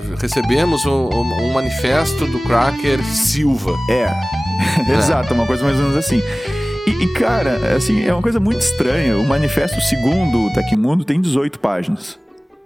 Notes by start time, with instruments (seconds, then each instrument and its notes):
0.03 fingered electric bass G#1
0.33 lead electric guitar A5
0.44 fingered electric bass A1, lead electric guitar A5
0.84 fingered electric bass E2
1.11 fingered electric bass C#2, lead electric guitar A5
1.24 fingered electric bass E2
1.39 lead electric guitar E5
1.64 fingered electric bass D2
1.79 lead electric guitar B4
1.91 fingered electric bass A1, lead electric guitar G4
2.04 fingered electric bass E1
2.20 lead electric guitar E4
2.44 fingered electric bass B1
2.61 lead electric guitar D4
2.85 fingered electric bass A1
3.01 lead electric guitar A3
3.25 fingered electric bass A1
3.65 fingered electric bass B1, lead electric guitar B5
4.05 fingered electric bass F#2, lead electric guitar G5
4.23 lead electric guitar A5
4.32 fingered electric bass D#2, lead electric guitar A5
4.45 fingered electric bass F#2
4.86 fingered electric bass E2
5.13 fingered electric bass D#2
5.23 fingered electric bass E1, lead electric guitar C#5
5.28 lead electric guitar D5
5.67 fingered electric bass B1, lead electric guitar C#5
6.07 fingered electric bass G#1, lead electric guitar B4
6.45 fingered electric bass G#1, lead electric guitar G4
6.52 lead electric guitar G#4
6.89 fingered electric bass E1, lead electric guitar F#4
7.29 fingered electric bass B1
7.56 fingered electric bass G#1
7.69 fingered electric bass B1
8.09 fingered electric bass A1
8.36 fingered electric bass E1
8.50 fingered electric bass E1, lead electric guitar B4
8.90 fingered electric bass B1, lead electric guitar C#5
9.31 fingered electric bass G#1, lead electric guitar D5
9.71 fingered electric bass G#1, lead electric guitar E5
10.12 fingered electric bass E1, lead electric guitar F#5
10.52 fingered electric bass B1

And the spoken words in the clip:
recebemos um, um, manifesto do cracker Silva. É. Exato, uma coisa mais ou menos assim. E, e, cara, assim, é uma coisa muito estranha. O manifesto segundo o Tecmundo tem 18 páginas.